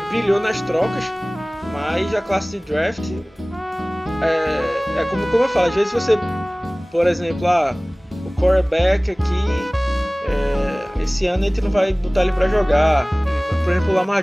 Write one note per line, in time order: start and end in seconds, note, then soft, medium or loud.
0.00 0.29 G#4 loud
0.14 0.34 B2 medium
0.14 0.34 F#3 medium
0.14 0.34 G#3 medium
0.14 0.34 C#4 medium
0.14 0.35 D#4 medium
0.27 0.81 F#4 medium
0.54 0.75 B2 medium
0.54 0.75 F#3 medium
0.54 0.75 G#3 medium
0.54 0.75 C#4 medium
0.54 0.75 D#4 medium
0.81 1.02 B2 medium
0.81 1.02 F#3 medium
0.81 1.02 G#3 medium
0.81 1.02 C#4 medium
0.81 1.02 D#4 loud
0.81 1.37 F#4 loud
1.22 1.42 B2 medium
1.22 1.42 F#3 medium
1.22 1.42 G#3 medium
1.22 1.42 C#4 medium
1.22 1.43 D#4 medium
1.35 1.64 D#4 medium
1.62 1.83 E2 medium
1.62 1.83 F#3 medium
1.62 1.83 G#3 medium
1.62 1.83 B3 medium
1.62 1.83 D#4 medium
1.62 2.44 E4 medium
1.89 2.10 E2 medium
1.89 2.10 F#3 medium
1.89 2.10 G#3 medium
1.89 2.10 B3 medium
1.89 2.10 D#4 loud
2.30 2.50 E2 medium
2.30 2.51 F#3 medium
2.30 2.51 G#3 medium
2.30 2.51 B3 medium
2.30 2.51 D#4 medium
2.71 2.91 E2 medium
2.71 2.91 F#3 medium
2.71 2.91 G#3 medium
2.71 2.91 B3 medium
2.71 2.91 D#4 medium
2.97 3.18 E2 medium
2.97 3.18 F#3 medium
2.97 3.18 G#3 medium
2.97 3.18 B3 medium
2.97 3.18 D#4 loud
3.38 3.59 E2 medium
3.38 3.59 F#3 medium
3.38 3.59 G#3 medium
3.38 3.59 B3 medium
3.38 3.59 D#4 medium
3.52 4.08 F#4 medium
3.78 3.99 E2 medium
3.78 3.99 F#3 medium
3.78 3.99 G#3 medium
3.78 3.99 B3 medium
3.78 3.99 D#4 medium
4.05 4.26 C#2 medium
4.05 4.26 E3 medium
4.05 4.26 G#3 medium
4.05 4.26 B3 medium
4.05 4.26 D#4 loud
4.05 4.62 G#4 loud
4.46 4.67 C#2 medium
4.46 4.67 E3 medium
4.46 4.67 G#3 medium
4.46 4.67 B3 medium
4.46 4.67 D#4 medium
4.60 5.16 C#5 loud
4.86 5.07 C#2 medium
4.86 5.07 E3 medium
4.86 5.07 G#3 medium
4.86 5.07 B3 medium
4.86 5.07 D#4 medium
5.13 5.34 C#2 medium
5.13 5.34 E3 medium
5.13 5.34 G#3 medium
5.13 5.34 B3 medium
5.13 5.34 D#4 loud
5.13 5.70 B4 loud
5.54 5.75 C#2 medium
5.54 5.75 E3 medium
5.54 5.75 G#3 medium
5.54 5.75 B3 medium
5.54 5.75 D#4 medium
5.68 5.97 G#4 medium
5.94 6.15 F#2 medium
5.94 6.15 E3 medium
5.94 6.15 G#3 medium
5.94 6.15 A#3 medium
5.94 6.16 C#4 medium
5.94 6.76 F#4 medium
6.22 6.42 F#2 loud
6.22 6.42 E3 medium
6.22 6.42 G#3 medium
6.22 6.43 A#3 medium
6.22 6.43 C#4 loud
6.63 6.83 F#2 medium
6.63 6.83 E3 medium
6.63 6.83 G#3 medium
6.63 6.83 A#3 medium
6.63 6.83 C#4 medium
7.03 7.23 F#2 medium
7.03 7.23 E3 medium
7.03 7.24 G#3 medium
7.03 7.24 A#3 medium
7.03 7.24 C#4 medium
7.30 7.50 F#2 medium
7.30 7.50 E3 medium
7.30 7.51 G#3 medium
7.30 7.51 A#3 medium
7.30 7.51 C#4 loud
7.71 7.91 F#2 medium
7.71 7.91 E3 medium
7.71 7.91 G#3 medium
7.71 7.91 A#3 medium
7.71 7.91 C#4 medium
8.11 8.32 F#2 medium
8.11 8.32 E3 medium
8.11 8.32 G#3 medium
8.11 8.32 A#3 medium
8.11 8.32 C#4 medium
8.38 8.67 B1 loud
8.38 8.59 F#3 medium
8.38 8.59 G#3 medium
8.38 8.59 C#4 medium
8.38 8.59 D#4 loud
8.79 9.07 B1 loud
8.79 8.99 F#3 medium
8.79 8.99 G#3 medium
8.79 8.99 C#4 medium
8.79 8.99 D#4 medium
9.19 9.57 C#2 loud
9.19 9.40 F#3 medium
9.19 9.40 G#3 medium
9.19 9.40 C#4 medium
9.19 9.40 D#4 medium
9.19 9.48 G#4 medium
9.46 9.67 F#3 medium
9.46 9.67 G#3 medium
9.46 9.67 C#4 medium
9.46 9.67 D#4 loud
9.46 9.73 B4 medium
9.73 10.02 B1 medium
9.73 10.29 C#5 loud
9.87 10.07 F#3 medium
9.87 10.07 G#3 medium
9.87 10.07 C#4 medium
9.87 10.08 D#4 medium
10.27 10.65 E1 medium
10.27 10.48 F#3 medium
10.27 10.48 G#3 medium
10.27 10.48 B3 medium
10.27 10.48 D#4 medium
10.27 10.56 B4 loud
10.54 10.75 F#3 medium
10.54 10.75 G#3 medium
10.54 10.75 B3 medium
10.54 10.75 D#4 loud
10.54 11.09 G#4 medium
10.95 11.24 E1 medium
10.95 11.15 F#3 medium
10.95 11.15 G#3 medium
10.95 11.15 B3 medium
10.95 11.15 D#4 medium
11.35 11.73 G#1 loud
11.35 11.56 F#3 medium
11.35 11.56 G#3 medium
11.35 11.56 B3 medium
11.35 11.56 D#4 medium
11.62 11.83 F#3 medium
11.62 11.83 G#3 medium
11.62 11.83 B3 medium
11.62 11.83 D#4 loud
11.90 12.18 E1 medium
12.03 12.23 F#3 medium
12.03 12.23 G#3 medium
12.03 12.24 B3 medium
12.03 12.24 D#4 medium
12.17 12.45 F#1 loud
12.17 12.73 F#4 medium
12.43 12.72 E1 medium
12.43 12.64 F#3 medium
12.43 12.64 G#3 medium
12.43 12.64 B3 medium
12.43 12.64 D#4 medium
12.70 13.00 C#2 loud
12.70 12.91 E3 medium
12.70 12.91 G#3 medium
12.70 12.91 B3 medium
12.70 12.91 D#4 loud
12.70 13.24 G#4 loud
13.11 13.40 C#2 loud
13.11 13.32 E3 medium
13.11 13.32 G#3 medium
13.11 13.32 B3 medium
13.11 13.32 D#4 medium
13.25 13.81 C#5 loud
13.51 13.90 D#2 loud
13.51 13.72 E3 medium
13.51 13.72 G#3 medium
13.51 13.72 B3 medium
13.51 13.72 D#4 medium
13.78 13.99 E3 medium
13.78 13.99 G#3 medium
13.78 13.99 B3 medium
13.78 13.99 D#4 loud
13.78 14.05 B4 loud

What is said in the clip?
brilhou nas trocas, mas a classe de draft. É, é como, como eu falo, às vezes você. Por exemplo, ah, o quarterback aqui. É, esse ano a gente não vai botar ele pra jogar. Ele por exemplo, o Lamar